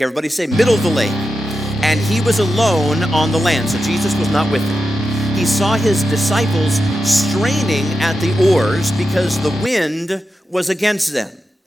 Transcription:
0.52 C#2 G#2 C#3
1.80 C#2 G#2 C#3
3.70 C#2 G#2 C#3
4.98 G#2 C#3
5.03 C#2
6.88 C#2 G#2 C#3
8.17 C#2 G#2 C#3

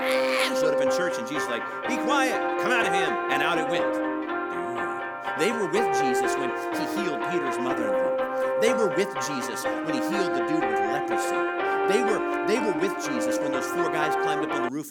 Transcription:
Already playing: C4 D#4 F4 G4
0.01 C3 G3, frame drum
0.13 C3 G3 D#4
0.25 frame drum
0.37 C3 G3 C4, frame drum
0.62 C3 G3 C4, frame drum
0.86 C3 G3, frame drum
1.09 C3 G3
1.34 C3 G3, frame drum
1.47 C3 G3
1.59 C3 G3, frame drum
1.71 C3 G3
1.83 F3 C4 D#4, frame drum
1.87 D#4
1.96 F3 C4, frame drum
2.08 F3 C4
2.23 frame drum
2.27 G4
2.32 F3 C4 F4, frame drum
2.41 D#4
2.49 F4
2.56 F3 C4, frame drum
2.76 A#4
2.80 F3 C4 G4, frame drum
3.05 F3 C4 F4
3.29 F3 C4, frame drum
3.43 F3 C4
3.55 F3 C4, frame drum
3.66 F3 C4
3.72 F4
3.78 C3 G3 D#4, frame drum
3.91 C3 G3, frame drum
4.02 C3 G3
4.18 frame drum
4.22 G4
4.27 C3 G3 F4, frame drum
4.52 C3 G3, frame drum
4.76 C3 G3 F4, frame drum
4.99 C3 G3
5.24 C3 G3, frame drum
5.37 C3 G3
5.49 C3 G3, frame drum
5.61 C3 G3
5.73 A#2 F3 G4, frame drum
5.85 A#2 F3, frame drum
5.98 A#2 F3 G4
6.12 frame drum
6.23 A#2 F3 F4, frame drum
6.31 D#4
6.37 F4
6.47 A#2 F3, frame drum
6.72 A#2 F3 D#4, frame drum
6.96 A#2 F3 F4
7.20 A#2 F3 F4, frame drum
7.32 A#2 F3
7.45 A#2 F3 D#4, frame drum
7.56 A#2 F3
7.69 C3 G3 C4, frame drum
7.81 C3 G3, frame drum
7.93 C3 G3
8.06 frame drum
8.18 C3 G3 C4, frame drum
8.41 C3 G3 C4, frame drum
8.66 C3 G3, frame drum
8.91 C3 G3
9.16 C3 G3, frame drum
9.28 C3 G3
9.40 C3 G3, frame drum
9.52 C3 G3
9.63 F3 C4 D#4, frame drum
9.76 F3 C4, frame drum
9.88 F3 C4 D#4
10.02 frame drum
10.11 F3 C4 F4, frame drum
10.38 F3 C4, frame drum
10.60 F3 C4 G4, frame drum
10.85 F3 C4 F4
11.08 F3 F4, frame drum
11.12 C4
11.23 F3 C4
11.34 F3 C4 F4, frame drum
11.46 F3 C4
11.58 G3 D4 G4, frame drum
11.65 A#4
11.69 G3 D4 G4, frame drum
11.82 G3 D4
11.98 frame drum
12.06 G3 D4 F4, frame drum
12.11 F4
12.31 G3 D4 F4, frame drum
12.55 G3 D4 D#4, frame drum
12.79 G3 D4 F4
12.84 F4
13.03 G3 C4 D4 D#4, frame drum
13.16 G3 D4
13.28 G3 D4, frame drum
13.41 G3 D4
13.53 C3 G3 F4, frame drum
13.77 C3 G3 F4
13.91 frame drum
13.97 C3 A#4
14.02 G3 G4, frame drum
14.25 C3 G3, frame drum
14.39 D#4, frame drum
14.49 G3 D4 F4, frame drum
14.62 G3 D4

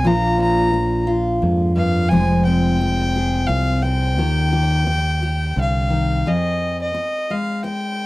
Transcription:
0.04 A#1 A#2 F3 A#3 D4 F4 A#5
0.38 D4 A#5
0.73 muted steel-string acoustic guitar stroke
1.07 F4
1.42 F2 G#2
1.76 G2 F5
2.08 F1 F2 F3 G#3 G#5
2.13 C4 G#4
2.45 C4 G5
2.81 muted steel-string acoustic guitar stroke
3.16 G#4
3.47 C2 F5, muted steel-string acoustic guitar stroke
3.82 C4 G5
4.18 D#2 D#3 G4
4.53 G4
4.87 muted steel-string acoustic guitar stroke
5.23 G4
5.56 C2 D3
5.61 F5
5.90 D#3
6.26 F2 G#4 D#5
6.82 D#5
6.94 muted steel-string acoustic guitar stroke
7.30 G#3 F5
7.64 G5, muted steel-string acoustic guitar stroke

